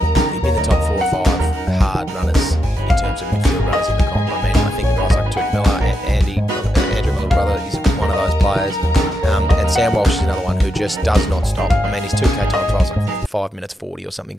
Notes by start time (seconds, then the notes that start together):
Already playing: A#4 D#5 A#5
0.02 D#2, closed hi-hat
0.16 D#3 F#3 C#4 D#4 A#4, kick, snare, clap, closed hi-hat, tambourine
0.30 muted clean electric guitar stroke
0.42 D#2 C#5, muted clean electric guitar stroke, open hi-hat
0.57 D2 F#3 C#4 D#4 A#4, closed hi-hat
0.70 D#2 D#5, muted clean electric guitar stroke, kick, closed hi-hat
0.85 F#3 C#4 D#4 A#4
0.97 F#3 C#4 D#4 A#4 F#5, open hi-hat
1.12 D#3, muted clean electric guitar stroke, closed hi-hat
1.25 muted clean electric guitar stroke, kick, snare, clap, closed hi-hat, tambourine
1.40 D#2 F#3 C#4 D#4 A#4
1.52 F#3 C#4 D#4 A#4, open hi-hat
1.67 F#2, muted clean electric guitar stroke, closed hi-hat
1.81 muted picked electric bass stroke, kick, closed hi-hat
1.95 D#3, muted clean electric guitar stroke
2.07 F#3 C#4 D#4 A#4, open hi-hat
2.22 D#2, muted clean electric guitar stroke, closed hi-hat
2.34 F#3 C#4 D#4 A#4, kick, snare, clap, closed hi-hat, tambourine
2.50 D#2, muted clean electric guitar stroke, snare
2.63 G#1 G#4 G#5, muted clean electric guitar stroke, open hi-hat
2.76 G1 B3 D#4 F#4 B4, closed hi-hat
2.90 G#1 F5, muted clean electric guitar stroke, kick, closed hi-hat
3.04 B3 D#4 F#4 B4
3.16 B3 D#4 F#4 B4, open hi-hat
3.32 G#2, closed hi-hat
3.44 muted clean electric guitar stroke, kick, snare, clap, closed hi-hat, tambourine
3.59 G#1 B3 D#4 F#4 B4
3.72 B3 D#4 F#4 B4 D#5, open hi-hat
3.87 G#1, muted clean electric guitar stroke, closed hi-hat
4.00 muted picked electric bass stroke, kick, closed hi-hat
4.15 G#2, muted clean electric guitar stroke
4.27 B3 D#4 F#4 B4, open hi-hat
4.42 G#1, muted clean electric guitar stroke, closed hi-hat
4.54 G#2 B3 D#4 F#4 B4, kick, snare, clap, closed hi-hat, tambourine
4.70 muted clean electric guitar stroke, snare
4.82 A#1 C#5, muted clean electric guitar stroke, open hi-hat
4.96 G1 B3 D#4 F#4 B4, closed hi-hat
5.10 G#1 D#5, kick, closed hi-hat
5.26 B3 D#4 F#4 B4
5.37 B3 D#4 F#5, open hi-hat
5.41 F#4 B4
5.53 G#2, closed hi-hat
5.65 muted clean electric guitar stroke, kick, snare, clap, closed hi-hat, tambourine
5.80 A#1 B3 D#4 F#4 B4
5.93 B3 D#4 F#4 B4, open hi-hat
6.08 B1, muted clean electric guitar stroke, closed hi-hat
6.21 muted picked electric bass stroke, kick, closed hi-hat
6.36 G#2, muted clean electric guitar stroke
6.48 G#3 B3 D#4 F#4 B4, open hi-hat
6.63 G#1, muted clean electric guitar stroke, closed hi-hat
6.76 G#3 B3 D#4 F#4 B4, kick, snare, clap, closed hi-hat, tambourine
6.91 G#1, muted clean electric guitar stroke, snare
7.04 C#2, muted clean electric guitar stroke, open hi-hat
7.17 D2 B3 D#4 F#4 B4, closed hi-hat
7.30 D#2 A#4 F5 A#5, muted clean electric guitar stroke, kick, closed hi-hat
7.47 F#3 C#4 D#4 A#4
7.57 F#3 C#4 D#4 A#4, open hi-hat
7.73 D#3, muted clean electric guitar stroke, closed hi-hat
7.85 muted clean electric guitar stroke, kick, snare, clap, closed hi-hat, tambourine
8.01 D#2 F#3 C#4 D#4 A#4
8.12 F#3 C#4 D#5, open hi-hat
8.17 D#4 A#4
8.27 D#2, muted clean electric guitar stroke, closed hi-hat
8.41 muted picked electric bass stroke, kick, closed hi-hat
8.56 D#3, muted clean electric guitar stroke
8.68 F#3 C#4 D#4, open hi-hat
8.72 A#4
8.83 D#2, muted clean electric guitar stroke, closed hi-hat
8.95 D#3 F#3 C#4 D#4 A#4, kick, snare, clap, closed hi-hat, tambourine
9.11 muted clean electric guitar stroke, snare
9.23 D#2 C#5, muted clean electric guitar stroke, open hi-hat
9.36 D2 C#4 D#4 A#4, closed hi-hat
9.40 F#3
9.49 D#2 D#5, muted clean electric guitar stroke, kick, closed hi-hat
9.64 F#3 C#4 D#4 A#4
9.76 F#3 C#4 D#4 F#5, open hi-hat
9.80 A#4
9.92 D#3, muted clean electric guitar stroke, closed hi-hat
10.05 muted clean electric guitar stroke, kick, snare, clap, closed hi-hat, tambourine
10.19 D#2 F#3 C#4 D#4 A#4
10.32 F#3 C#4 D#4 A#4, open hi-hat
10.47 F#2, muted clean electric guitar stroke, closed hi-hat
10.60 muted picked electric bass stroke, kick, closed hi-hat
10.74 D#3, muted clean electric guitar stroke
10.87 F#3 C#4 D#4 A#4, open hi-hat
11.02 D#2, muted clean electric guitar stroke, closed hi-hat
11.15 F#3 C#4 D#4 A#4, kick, snare, clap, closed hi-hat, tambourine
11.29 D#2, muted clean electric guitar stroke, snare
11.42 G#1 G#4 G#5, muted clean electric guitar stroke, open hi-hat
11.57 G1 F#3 B3 D#4 G#4, closed hi-hat
11.69 G#1 F5, muted clean electric guitar stroke, kick, closed hi-hat
11.84 F#3 B3 D#4 G#4
11.97 F#3 B3 D#4 G#4, open hi-hat
12.11 G#2, muted clean electric guitar stroke, closed hi-hat
12.25 muted clean electric guitar stroke, kick, snare, clap, closed hi-hat, tambourine
12.40 G#1 F#3 B3 D#4 G#4
12.52 F#3 B3 D#4 G#4 D#5, open hi-hat
12.66 G#1, muted clean electric guitar stroke, closed hi-hat
12.80 muted picked electric bass stroke, kick, closed hi-hat
12.93 G#2, muted clean electric guitar stroke
13.06 F#3 B3 D#4 G#4, open hi-hat
13.21 G#1, closed hi-hat